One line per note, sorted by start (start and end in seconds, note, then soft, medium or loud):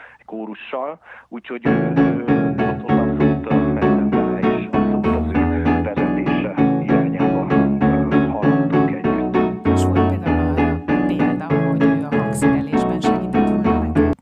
1.65 2.15 A1 medium
1.65 1.86 C#3 medium
1.65 1.86 E3 medium
1.65 1.86 A3 medium
1.65 1.86 C#4 medium
1.65 1.86 F#4 medium
1.96 2.07 C#3 medium
1.96 2.08 E3 medium
1.96 2.08 A3 medium
1.96 2.08 C#4 medium
1.96 2.08 F#4 medium
2.27 2.76 E1 medium
2.27 2.48 C#3 medium
2.27 2.48 E3 medium
2.27 2.48 A3 medium
2.27 2.48 C#4 medium
2.27 2.48 F#4 medium
2.58 2.69 C#3 medium
2.58 2.69 E3 medium
2.58 2.69 A3 medium
2.58 2.70 C#4 medium
2.58 2.70 F#4 medium
2.88 3.38 D2 medium
2.88 3.09 D3 medium
2.88 3.09 F#3 medium
2.88 3.09 A3 medium
2.88 3.09 C#4 medium
2.88 3.09 F#4 medium
3.20 3.31 D3 medium
3.20 3.31 F#3 medium
3.20 3.31 A3 medium
3.20 3.31 C#4 medium
3.20 3.31 F#4 medium
3.50 3.77 D2 medium
3.50 3.70 D3 medium
3.50 3.70 F#3 soft
3.50 3.71 A3 medium
3.50 3.71 C#4 medium
3.50 3.71 F#4 medium
3.81 4.07 C#2 medium
3.81 3.92 D3 medium
3.81 3.92 F#3 medium
3.81 3.93 A3 medium
3.81 3.93 C#4 medium
3.81 3.93 F#4 medium
4.12 4.61 B1 medium
4.12 4.32 B2 medium
4.12 4.32 F#3 medium
4.12 4.32 A3 medium
4.12 4.33 D#4 medium
4.12 4.33 F#4 medium
4.42 4.54 B2 medium
4.42 4.54 F#3 medium
4.42 4.54 A3 medium
4.42 4.54 D#4 medium
4.42 4.54 F#4 medium
4.73 4.99 C#2 medium
4.73 4.93 B2 medium
4.73 4.93 F#3 medium
4.73 4.94 A3 medium
4.73 4.94 D#4 medium
4.73 4.94 F#4 medium
5.04 5.30 D#2 medium
5.04 5.15 B2 medium
5.04 5.15 F#3 medium
5.04 5.15 A3 medium
5.04 5.15 D#4 medium
5.04 5.15 F#4 medium
5.34 5.84 E2 medium
5.34 5.55 E3 medium
5.34 5.55 B3 medium
5.34 5.55 D4 medium
5.34 5.55 G#4 medium
5.65 5.76 E3 medium
5.65 5.77 B3 medium
5.65 5.77 D4 medium
5.65 5.77 G#4 medium
5.96 6.46 B1 medium
5.96 6.16 E3 medium
5.96 6.17 B3 medium
5.96 6.17 D4 medium
5.96 6.17 G#4 medium
6.26 6.38 E3 medium
6.26 6.38 B3 medium
6.26 6.38 D4 medium
6.26 6.38 G#4 medium
6.57 6.83 A1 medium
6.57 6.78 C#3 medium
6.57 6.78 E3 medium
6.57 6.78 A3 medium
6.57 6.78 C#4 medium
6.57 6.78 F#4 medium
6.88 7.15 A1 medium
6.88 7.00 C#3 medium
6.88 7.00 E3 medium
6.88 7.00 A3 medium
6.88 7.00 C#4 medium
6.88 7.00 F#4 medium
7.19 7.46 B1 medium
7.19 7.39 C#3 medium
7.19 7.40 E3 medium
7.19 7.40 A3 medium
7.19 7.40 C#4 medium
7.19 7.40 F#4 medium
7.50 7.77 C#2 medium
7.50 7.61 C#3 medium
7.50 7.61 E3 medium
7.50 7.61 A3 medium
7.50 7.62 C#4 medium
7.50 7.62 F#4 medium
7.81 8.30 D2 medium
7.81 8.01 D3 medium
7.81 8.01 F#3 medium
7.81 8.01 A3 medium
7.81 8.01 C#4 medium
7.81 8.02 F#4 medium
8.11 8.22 D3 medium
8.11 8.23 F#3 medium
8.11 8.23 A3 medium
8.11 8.23 C#4 medium
8.11 8.23 F#4 medium
8.42 8.92 A1 medium
8.42 8.62 D3 medium
8.42 8.62 F#3 medium
8.42 8.63 A3 medium
8.42 8.63 C#4 medium
8.42 8.63 F#4 medium
8.72 8.84 D3 medium
8.72 8.84 F#3 medium
8.72 8.84 A3 medium
8.72 8.84 C#4 medium
8.72 8.84 F#4 medium
9.04 9.53 B1 medium
9.04 9.24 B2 medium
9.04 9.24 F#3 medium
9.04 9.24 A3 medium
9.04 9.24 D#4 medium
9.04 9.25 F#4 medium
9.34 9.45 B2 medium
9.34 9.45 F#3 medium
9.34 9.46 A3 medium
9.34 9.46 D#4 medium
9.34 9.46 F#4 medium
9.65 10.14 F#2 medium
9.65 9.85 B2 medium
9.65 9.85 F#3 medium
9.65 9.85 A3 medium
9.65 9.86 D#4 medium
9.65 9.86 F#4 medium
9.95 10.07 B2 medium
9.95 10.07 F#3 medium
9.95 10.07 A3 medium
9.95 10.07 D#4 medium
9.95 10.07 F#4 medium
10.26 10.76 E2 medium
10.26 10.46 E3 medium
10.26 10.47 B3 medium
10.26 10.47 D4 medium
10.26 10.47 G#4 medium
10.57 10.68 E3 medium
10.57 10.69 B3 medium
10.57 10.69 D4 medium
10.57 10.69 G#4 medium
10.88 11.37 B1 medium
10.88 11.08 E3 medium
10.88 11.08 B3 medium
10.88 11.09 D4 medium
10.88 11.09 G#4 medium
11.19 11.30 E3 medium
11.19 11.30 B3 medium
11.19 11.30 D4 medium
11.19 11.31 G#4 medium
11.49 11.99 A1 medium
11.49 11.70 C#3 medium
11.49 11.70 E3 medium
11.49 11.70 A3 medium
11.49 11.70 C#4 medium
11.49 11.70 G#4 medium
11.80 11.91 C#3 medium
11.80 11.92 E3 medium
11.80 11.92 A3 medium
11.80 11.92 C#4 medium
11.80 11.92 G#4 medium
12.11 12.60 E1 medium
12.11 12.31 C#3 medium
12.11 12.32 E3 medium
12.11 12.32 A3 medium
12.11 12.32 C#4 medium
12.11 12.32 G#4 medium
12.42 12.53 C#3 medium
12.42 12.53 E3 medium
12.42 12.53 A3 medium
12.42 12.53 C#4 medium
12.42 12.53 G#4 medium
12.73 12.97 B1 medium
12.73 12.93 B2 medium
12.73 12.93 F#3 medium
12.73 12.93 A3 medium
12.73 12.93 D#4 medium
12.73 12.93 F#4 medium
13.03 13.30 B1 medium
13.03 13.14 B2 medium
13.03 13.15 F#3 medium
13.03 13.15 A3 medium
13.03 13.15 D#4 medium
13.03 13.15 F#4 medium
13.34 13.60 C#2 medium
13.34 13.54 B2 medium
13.34 13.54 F#3 medium
13.34 13.54 A3 medium
13.34 13.54 D#4 medium
13.34 13.54 F#4 medium
13.64 13.91 D#2 medium
13.64 13.75 B2 medium
13.64 13.76 F#3 medium
13.64 13.76 A3 medium
13.64 13.76 D#4 medium
13.64 13.76 F#4 medium
13.95 14.13 E2 medium
13.95 14.13 E3 medium
13.95 14.13 A3 medium
13.95 14.13 D4 medium
13.95 14.13 E4 medium
13.95 14.13 A4 medium